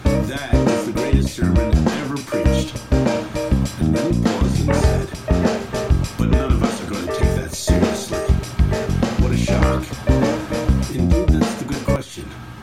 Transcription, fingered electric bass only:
X:1
M:4/4
L:1/16
Q:"Swing 16ths" 1/4=100
K:Cdor
V:1 name="Fingered electric bass" clef=bass
C,, z2 C, z3 C,, z F,, z E,, z4 | C,, z2 C, z3 C,, z E,, z B,,, z C,, E,,, =E,,, | F,,, z2 F,, z3 F,,, z A,,, z G,,, z4 | F,,, z2 F,, z3 F,,, z G,,, z F,,, z G,,, B,,, =B,,, |
C,, z2 C, z3 C,, z F,, z E,, z3 C,, |]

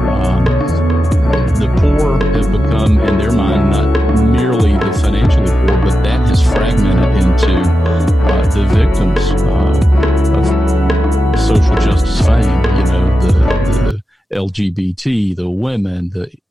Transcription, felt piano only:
X:1
M:4/4
L:1/16
Q:"Swing 16ths" 1/4=138
K:Bm
V:1 name="Felt piano"
[B,,A,Dc]8- [B,,A,Dc]3 [B,,A,Dc]4- [B,,A,Dc] | [F,CEA]8- [F,CEA]3 [F,CEA]4- [F,CEA] | [F,CEA]8- [F,CEA]3 [F,CEA]4- [F,CEA] | [B,,A,Dc]8- [B,,A,Dc]3 [B,,A,Dc]4- [B,,A,Dc] |
[B,,A,Dc]8- [B,,A,Dc]3 [B,,A,Dc]4- [B,,A,Dc] | [F,CEA]8- [F,CEA]3 [F,CEA]4- [F,CEA] | [F,CEA]8- [F,CEA]3 [F,CEA]4- [F,CEA] | [B,,A,Dc]8- [B,,A,Dc]3 [B,,A,Dc]4- [B,,A,Dc] |]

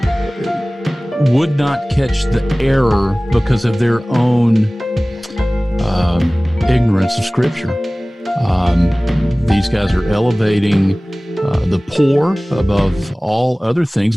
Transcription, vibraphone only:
X:1
M:4/4
L:1/16
Q:"Swing 16ths" 1/4=73
K:Gdor
V:1 name="Vibraphone"
[G,FAB]8- [G,FAB]2 [G,FAB]2 z4 | [_A,FBc]8- [A,FBc]2 [A,FBc]2 z4 | [B,FAd]8- [B,FAd]2 [B,FAd]2 z4 | [F,EGA]8- [F,EGA]2 z [F,EGc]4- [F,EGc] |]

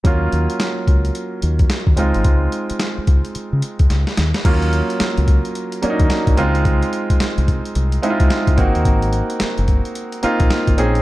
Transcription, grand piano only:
X:1
M:4/4
L:1/8
Q:"Swing 16ths" 1/4=109
K:Ebdor
V:1 name="Grand piano"
[G,B,DF]6- [G,B,DF] [A,CEF]- | [A,CEF]6- [A,CEF] z | [G,B,DF]3 z2 [G,B,D=DE]2 [A,CEF]- | [A,CEF]2 z3 [A,CE_F=F]2 [B,CEG]- |
[B,CEG]2 z3 [B,CEF]2 [CDEA] |]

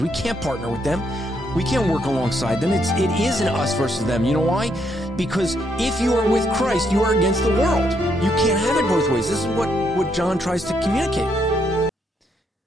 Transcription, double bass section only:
X:1
M:6/8
L:1/8
Q:3/8=91
K:C
V:1 name="Double bass section" clef=bass
C,,3 C,,3 | C,,3 C,,3 | F,,,3 G,,,3 | C,,3 C,,3 |
C,,6 | C,,3 C,,3 | F,,,3 ^F,,,3 | G,,,3 G,,,2 z |
C,,6 |]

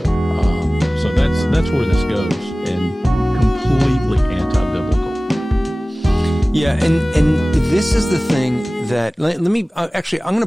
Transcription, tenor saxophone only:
X:1
M:4/4
L:1/16
Q:"Swing 16ths" 1/4=80
K:Elyd
V:1 name="Tenor saxophone"
G4 B4 A4 G4 | F6 D2 D2 F2 =G3 z | G2 z2 B4 A4 G4 |]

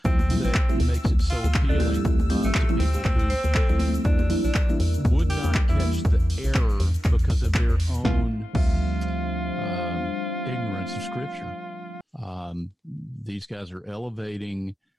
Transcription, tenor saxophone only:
X:1
M:4/4
L:1/16
Q:"Swing 16ths" 1/4=120
K:Dm
V:1 name="Tenor saxophone"
C2 z C2 z4 z F2 z D2 z | z3 A,2 z C8- C z | D2 z D2 z4 z G2 z E2 z | z16 |
F z3 F12- | F16 |]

